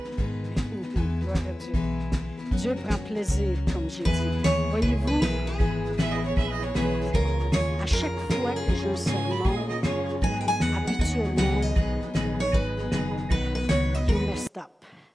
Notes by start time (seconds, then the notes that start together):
0.04 G#3 B3 D#4 B4, snare
0.11 snare
0.17 G#2 B2 D#3 G#3 B3 D#4 B4, kick, snare
0.43 snare
0.56 G#3 B3 D#4 B4, kick, snare, hi-hat pedal
0.82 G#3 B3 D#4 B4, snare
0.89 snare
0.95 E2 E3 G#3 B3 E4 B4, kick, snare
1.21 B3 E4 B4, snare
1.28 snare
1.35 G#3 B3 E4 B4, kick, snare, hi-hat pedal
1.60 B3 E4 B4, snare
1.74 B1 E3 G#3 B3 E4 B4, kick, snare
1.99 snare
2.12 G#3 B3 E4 B4, kick, snare, hi-hat pedal
2.38 B3 E4 B4, snare
2.45 snare
2.51 F#2 F#3 C#4 F#4 A#4, kick, snare
2.76 C#4 F#4 A#4, snare
2.83 snare
2.89 F#3 C#4 F#4 A#4, kick, snare, hi-hat pedal
3.15 C#4 F#4 A#4, snare
3.28 C#2 F#3 C#4 F#4 A#4, kick, snare
3.54 snare
3.67 F#3 C#4 F#4 A#4, kick, snare, hi-hat pedal
3.93 snare
4.00 snare
4.05 E2 E3 G#3 B3 E4 G#4 B4, kick, snare
4.30 B3 E4 G#4, snare
4.38 snare
4.43 D#2 E3 G#3 B3 E4 G#4 C#5, snare, hi-hat pedal
4.69 B3 E4 G#4, snare
4.82 C#2 G#3 B3 E4 G#4 B4 C#5, kick, snare
5.07 B3 E4 G#4 B4, snare
5.20 B1 E3 G#3 B3 E4 G#4 A#4 B4, snare, hi-hat pedal
5.47 G#4, snare
5.59 G#1 E3 G#3 B3 E4 G#4 B4, kick, snare
5.84 B3 E4 G#4, snare
5.92 snare
5.98 A1 E3 G#3 B3 E4 G#4 B4 E5, snare, hi-hat pedal
6.12 D#5
6.23 B3 E4 G#4 C#5, snare
6.36 A#1 G#3 B3 E4 G#4 B4 E5, kick, snare
6.51 D#5
6.61 B3 E4 G#4 C#5, snare
6.74 B1 E3 G#3 B3 E4 G#4 B4 C#5, snare, hi-hat pedal
7.01 snare
7.13 C#2 C#3 G#3 C#4 F4 G#4 A#4 C#5, kick, snare
7.27 snare
7.38 C#4 F4 A#4, snare
7.52 D#2 C#3 G#3 C#4 F4 G#4 A#4 C#5, snare, hi-hat pedal
7.77 C#4 F4 A#4, snare
7.91 F2 G#3 C#4 F4 G#4 A#4 C#5, kick, snare
8.04 snare
8.16 C#4 F4 A#4, snare
8.29 F#2 C#3 G#3 C#4 F4 G#4 A#4, snare, hi-hat pedal
8.55 G#4, snare
8.68 F2 C#3 G#3 C#4 F4 G#4 A#4 C#5, kick, snare
8.93 C#4 F4 A#4, snare
9.06 G#2 C#3 G#3 C#4 F4 G#4 A#4 C#5 G#5, snare, hi-hat pedal
9.31 C#4 F4 A#4 B5, snare
9.45 A#2 G#3 C#4 F4 G#4 A#4 D#5 G#5, kick, snare
9.69 C#4 F4 A#4 D#5, snare
9.82 F#2 C#3 G#3 C#4 F4 G#4 A#4 C#5, snare, hi-hat pedal
10.09 snare
10.21 G#2 D#3 F#3 B3 D#4 G#4 B4 G#5, kick, snare
10.41 G5
10.45 F#3 B3 D#4 G#4 G#5, snare
10.60 E2 G#2 D#3 F#3 B3 D#4 G#4 B4 F#5, snare, hi-hat pedal
10.84 F#3 B3 D#4 G#4 F#5, muted fingered electric bass stroke, snare
10.97 D#2 F#3 B3 D#4 G#4 C#5 F#5, kick, snare
11.24 F#3 B3 D#4 G#4, snare
11.36 C#2 G#2 D#3 F#3 B3 D#4 G#4 B4 F#5, snare, hi-hat pedal
11.62 D#5, snare
11.75 B1 G#2 D#3 F#3 B3 D#4 G#4 B4, kick, snare
12.01 F#3 B3 D#4 G#4, snare
12.14 A#1 G#2 D#3 F#3 B3 D#4 G#4 B4, snare, hi-hat pedal
12.39 F#3 B3 D#4 G#4 C#5, snare
12.52 G#1 F#3 B3 D#4 G#4 B4, kick, snare
12.77 F#3 B3 D#4 G#4, snare
12.91 F#1 G#2 D#3 F#3 B3 D#4 G#4 B4, snare, hi-hat pedal
13.17 snare
13.29 B1 B2 D#3 F#3 B3 D#4 F#4 B4, kick, snare
13.43 snare
13.54 F#3 B3 D#4 B4, snare
13.63 snare
13.68 C#2 B2 D#3 F#3 B3 D#4 F#4 B4 C#5, snare, hi-hat pedal
13.93 F#3 B3 D#4 B4 D#5, snare
14.06 D#2 F#3 B3 D#4 F#4 G#4 B4, kick, snare
14.32 F#3 B3 D#4 B4, muted fingered electric bass stroke, snare
14.40 snare